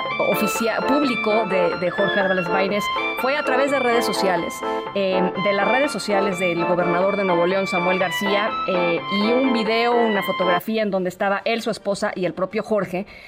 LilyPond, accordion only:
\new Staff \with { instrumentName = "Accordion" } { \time 11/8 \key d \minor \tempo 4 = 124 r8 <f a d' f' a'>8 r8 <f a d' f' a'>8 r8 <f a d' f' a'>8 <f a d' f' a'>8 r8 <f a d' f' a'>8 r8 <f a d' f' a'>8 | r8 <e a c' e' a'>8 r8 <e a c' e' a'>8 r8 <e a c' e' a'>8 <e a c' e' a'>8 r8 <e a c' e' a'>8 r8 <e a c' e' a'>8 | r8 <f a d' f' a'>8 r8 <f a d' f' a'>8 r8 <f a d' f' a'>8 <f a d' f' a'>8 r8 <f a d' f' a'>8 r8 <f a d' f' a'>8 | r8 <e a c' e' a'>8 r8 <e a c' e' a'>8 r8 <e a c' e' a'>8 <e a c' e' a'>8 r8 <e a c' e' a'>8 r8 <e a c' e' a'>8 | }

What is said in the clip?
oficial, público de, Jorge Álvarez Maínez fue a través de redes sociales, eh, de las redes sociales del gobernador de Nuevo León, Samuel García, y un video, una fotografía en donde estaba él, su esposa y el propio Jorge,